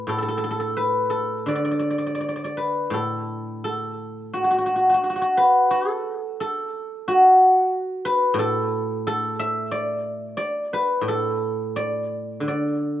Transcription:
0.00 0.33 F#4 medium
0.00 0.76 B4 medium
0.07 1.46 A2 soft
0.07 0.18 A4 medium
0.18 0.22 A4 soft
0.18 0.28 A4 medium
0.28 0.37 A4 medium
0.38 0.43 A4 medium
0.44 0.50 A4 medium
0.51 0.59 A4 medium
0.60 1.09 A4 medium
0.77 2.57 B4 medium
1.10 2.93 A4 medium
1.46 3.63 D3 soft
1.46 1.55 D5 medium
1.55 1.64 D5 soft
1.65 1.71 D5 soft
1.71 1.79 D5 soft
1.79 1.90 D5 soft
1.90 1.98 D5 soft
1.98 2.06 D5 soft
2.07 2.14 D5 soft
2.15 2.20 D5 soft
2.21 2.28 D5 soft
2.29 2.35 D5 soft
2.36 2.44 D5 soft
2.44 4.29 D5 medium
2.57 4.62 B4 medium
2.90 4.99 A2 soft
2.90 3.64 A4 medium
3.64 5.70 A4 medium
4.34 4.44 F#4 medium
4.44 4.50 F#4 soft
4.51 4.58 F#4 soft
4.58 4.66 F#4 soft
4.66 4.75 F#4 soft
4.76 4.89 F#4 soft
4.90 4.94 F#4 soft
4.94 5.03 F#4 soft
5.04 5.09 F#4 soft
5.10 5.15 F#4 soft
5.16 5.21 F#4 soft
5.22 7.07 F#4 medium
5.37 7.42 B4 medium
5.71 6.40 A4 medium
6.40 8.39 A4 medium
7.08 9.51 F#4 medium
8.05 10.10 B4 medium
8.34 10.35 A2 medium
8.39 9.07 A4 medium
9.07 11.08 A4 medium
9.39 11.12 E5 medium
9.71 10.37 D5 medium
10.37 11.76 D5 medium
10.73 12.78 B4 medium
11.01 12.42 A2 medium
11.08 13.00 A4 medium
11.76 12.47 D5 medium
12.40 13.00 D3 soft
12.48 13.00 D5 medium

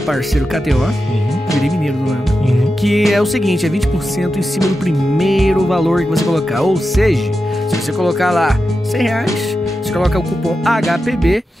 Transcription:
0.00 0.80 C#3 medium
0.00 0.50 G#3 medium
0.00 0.31 F4 medium
0.00 0.11 A#4 medium
0.12 0.70 A#4 medium
0.12 shaker medium
0.31 1.28 F4 medium
0.31 kick medium
0.31 snare soft
0.50 0.89 G#3 medium
0.50 shaker medium
0.70 2.25 G#2 medium
0.70 1.08 G#4 medium
0.70 kick loud
0.70 crash loud
0.89 1.47 G#3 medium
0.89 shaker medium
1.09 1.87 G#4 medium
1.28 1.67 C4 medium
1.28 shaker medium
1.47 2.06 G#3 medium
1.47 snare loud
1.47 shaker medium
1.68 2.85 C4 medium
1.68 shaker medium
1.88 2.27 G#4 medium
2.06 2.45 G#3 medium
2.06 shaker soft
2.26 3.90 G#2 medium
2.26 2.65 G#4 medium
2.26 kick medium
2.26 shaker medium
2.45 3.05 G#3 medium
2.45 shaker soft
2.66 3.43 G#4 medium
2.85 3.25 C4 medium
2.85 shaker medium
3.05 3.63 G#3 medium
3.05 snare loud
3.05 shaker medium
3.25 4.41 C4 medium
3.25 shaker medium
3.44 3.84 G#4 medium
3.44 shaker medium
3.63 4.02 G#3 medium
3.63 shaker medium
3.83 5.37 C#3 medium
3.83 4.22 G#4 medium
3.83 kick loud
3.83 shaker medium
4.02 4.60 G#3 medium
4.02 shaker soft
4.22 4.99 G#4 medium
4.41 4.79 C4 medium
4.41 shaker medium
4.60 5.19 G#3 medium
4.60 snare loud
4.60 shaker medium
4.79 5.97 C4 medium
4.79 shaker medium
4.99 5.39 G#4 medium
5.19 5.58 G#3 medium
5.19 shaker soft
5.38 7.02 C#3 medium
5.38 5.77 G#4 medium
5.38 kick loud
5.38 shaker medium
5.58 6.15 G#3 medium
5.58 shaker soft
5.77 6.55 G#4 medium
5.97 6.35 C4 medium
5.97 shaker medium
6.16 6.75 G#3 medium
6.16 snare loud
6.16 shaker medium
6.36 7.52 C4 medium
6.36 shaker medium
6.55 6.94 G#4 medium
6.55 snare soft
6.75 7.13 G#3 medium
6.75 shaker medium
6.94 8.48 G#2 medium
6.94 7.32 G#4 medium
6.94 kick loud
6.94 shaker medium
7.13 7.71 G#3 medium
7.13 shaker medium
7.33 8.10 G#4 medium
7.33 shaker medium
7.52 7.90 C4 medium
7.52 shaker medium
7.72 8.29 G#3 medium
7.72 snare loud
7.72 shaker medium
7.91 9.07 C4 medium
7.91 shaker medium
8.10 8.49 G#4 medium
8.10 shaker medium
8.29 8.68 G#3 medium
8.29 shaker medium
8.49 10.13 G#2 medium
8.49 8.88 G#4 medium
8.49 kick medium
8.49 shaker medium
8.68 9.27 G#3 medium
8.68 shaker soft
8.89 9.66 G#4 medium
9.07 9.45 C4 medium
9.07 shaker medium
9.27 9.85 G#3 medium
9.27 snare loud
9.27 shaker medium
9.47 10.13 C4 medium
9.47 shaker soft
9.66 10.05 G#4 medium
9.66 snare soft
9.85 10.24 G#3 medium
9.85 shaker medium
10.04 11.35 D#3 medium
10.04 10.44 G#4 medium
10.04 kick loud
10.04 shaker medium
10.24 10.82 A#3 medium
10.24 shaker medium
10.44 11.21 G#4 medium
10.44 shaker medium
10.63 11.01 C#4 medium
10.63 shaker medium
10.83 11.35 A#3 medium
10.83 snare loud
10.83 shaker medium
11.02 11.35 C#4 medium
11.02 shaker medium
11.22 11.35 G#4 medium
11.22 kick medium

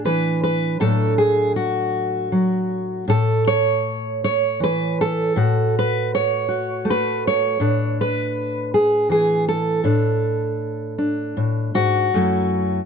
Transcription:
0.00 0.75 A2 medium
0.00 0.76 D4 soft
0.05 0.80 E3 medium
0.05 0.42 B4 loud
0.43 0.80 B4 medium
0.80 3.07 A2 medium
0.80 2.31 F#3 soft
0.80 5.36 A3 soft
0.80 3.05 D4 soft
0.80 1.18 A4 medium
1.18 1.56 G#4 medium
1.56 3.09 F#4 medium
2.32 3.04 F#3 medium
3.08 5.31 A2 medium
3.08 3.47 A4 medium
3.47 4.23 C#5 loud
4.24 4.61 C#5 medium
4.60 5.35 E3 medium
4.60 5.00 B4 loud
5.01 5.75 A4 medium
5.36 7.56 A2 medium
5.36 6.47 F#4 soft
5.79 6.13 B4 medium
6.15 6.88 C#5 medium
6.48 7.56 F#4 soft
6.85 7.55 A3 medium
6.90 7.25 B4 medium
7.27 8.00 C#5 medium
7.60 9.79 A2 medium
7.60 9.79 D4 soft
8.01 8.73 B4 loud
8.74 9.10 G#4 medium
9.09 9.84 E3 medium
9.09 9.47 G#4 medium
9.48 11.75 A4 medium
9.84 11.36 A2 medium
9.84 10.97 D4 soft
10.98 12.09 D4 soft
11.37 11.74 A2 medium
11.74 12.13 G#2 medium
11.74 12.85 F#4 medium
12.14 12.85 F#2 medium
12.14 12.85 F#3 soft
12.14 12.85 A3 soft
12.14 12.85 E4 soft

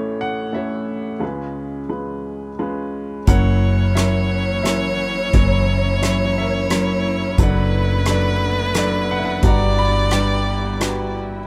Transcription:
0.00 1.19 A1 medium
0.00 1.19 A2 medium
0.00 0.53 A3 medium
0.00 0.53 C#4 medium
0.00 0.53 E4 medium
0.00 0.56 C#5 medium
0.21 0.52 F#5 medium
0.53 1.12 A3 soft
0.53 1.12 C#4 soft
0.53 1.12 E4 soft
0.53 0.55 A4 medium
0.53 1.19 A4 soft
0.53 1.19 C#5 medium
0.53 1.25 E5 medium
1.20 3.23 C#2 soft
1.20 3.23 C#3 soft
1.20 1.80 G#3 medium
1.20 1.80 C#4 medium
1.20 1.25 F4 medium
1.20 1.22 B4 medium
1.24 1.88 F4 soft
1.24 2.57 G#4 soft
1.24 1.88 B4 medium
1.89 2.49 G#3 soft
1.89 2.49 C#4 soft
1.89 2.49 F4 soft
1.89 2.49 B4 medium
2.59 3.18 G#3 medium
2.59 3.19 C#4 medium
2.59 3.19 F4 medium
2.59 3.19 B4 medium
3.27 5.29 F#1 medium
3.27 5.29 F#2 medium
3.27 7.34 E3 medium
3.27 3.87 F#3 medium
3.27 7.34 A#3 medium
3.27 3.87 C#4 medium
3.27 7.34 C#4 medium
3.27 3.87 E4 medium
3.27 11.47 E4 medium
3.27 3.87 A#4 medium
3.27 7.40 C#5 medium
3.27 3.95 C#5 medium
3.27 3.99 F#5 medium
3.27 kick medium
3.27 closed hi-hat soft
3.95 4.55 F#3 medium
3.95 4.55 C#4 medium
3.95 4.55 E4 medium
3.95 4.63 A#4 medium
3.95 4.56 C#5 medium
3.95 4.62 E5 medium
3.95 cross-stick medium
3.95 closed hi-hat soft
4.63 5.23 F#3 medium
4.63 5.24 C#4 medium
4.63 5.24 E4 medium
4.63 5.24 A#4 medium
4.63 5.32 C#5 medium
4.63 5.35 E5 medium
4.63 cross-stick medium
4.63 closed hi-hat soft
5.33 7.35 F#1 medium
5.33 7.35 F#2 medium
5.33 5.93 F#3 medium
5.33 5.93 C#4 medium
5.33 5.36 E4 medium
5.33 5.36 A#4 medium
5.33 6.01 C#5 medium
5.33 kick medium
5.33 closed hi-hat soft
5.37 6.01 E4 medium
5.37 6.34 A#4 medium
6.02 6.61 F#3 medium
6.02 6.61 C#4 medium
6.02 6.61 E4 soft
6.02 6.39 C#5 medium
6.02 6.36 E5 medium
6.02 cross-stick medium
6.02 closed hi-hat soft
6.38 6.70 A#4 medium
6.38 7.37 C#5 medium
6.38 7.01 E5 medium
6.70 7.29 F#3 medium
6.70 7.29 C#4 medium
6.70 7.29 E4 medium
6.70 7.29 A#4 medium
6.70 cross-stick medium
6.70 closed hi-hat soft
7.38 9.39 F#1 medium
7.38 9.40 F#1 medium
7.38 9.40 F#2 medium
7.38 11.46 D3 medium
7.38 7.97 F#3 medium
7.38 9.42 A3 medium
7.38 11.46 B3 medium
7.38 7.98 D4 medium
7.38 7.42 A4 medium
7.38 9.45 B4 medium
7.38 7.98 B4 medium
7.38 kick medium
7.38 closed hi-hat soft
7.43 8.05 A4 medium
7.43 8.09 D5 medium
7.43 8.05 F#5 medium
8.06 8.65 F#3 medium
8.06 8.65 D4 medium
8.06 8.10 A4 medium
8.06 8.09 B4 medium
8.06 cross-stick medium
8.06 closed hi-hat soft
8.11 8.74 A4 soft
8.11 8.74 B4 soft
8.11 8.77 D5 medium
8.74 9.34 F#3 medium
8.74 9.34 D4 medium
8.74 9.34 A4 medium
8.74 9.34 B4 medium
8.74 9.12 D5 medium
8.74 cross-stick medium
8.74 closed hi-hat soft
9.11 9.17 F#5 medium
9.19 9.25 E5 medium
9.25 9.43 F#5 medium
9.43 11.45 G1 medium
9.43 11.46 G1 medium
9.43 11.46 G2 medium
9.43 11.47 G3 medium
9.43 10.02 D4 medium
9.43 10.02 F#4 medium
9.43 10.03 G4 medium
9.43 10.03 B4 medium
9.43 11.15 D5 medium
9.43 9.80 A#5 medium
9.43 kick medium
9.43 closed hi-hat medium
9.48 10.13 D5 medium
9.48 10.44 F#5 medium
9.79 10.13 B5 medium
10.11 10.71 G3 medium
10.11 10.71 D4 medium
10.11 10.71 G4 medium
10.11 10.71 B4 medium
10.11 11.12 D5 medium
10.11 10.77 G5 medium
10.11 cross-stick medium
10.11 closed hi-hat soft
10.80 11.40 D4 medium
10.80 11.40 F#4 medium
10.80 11.40 G4 medium
10.80 11.40 B4 medium
10.80 cross-stick medium
10.80 closed hi-hat soft

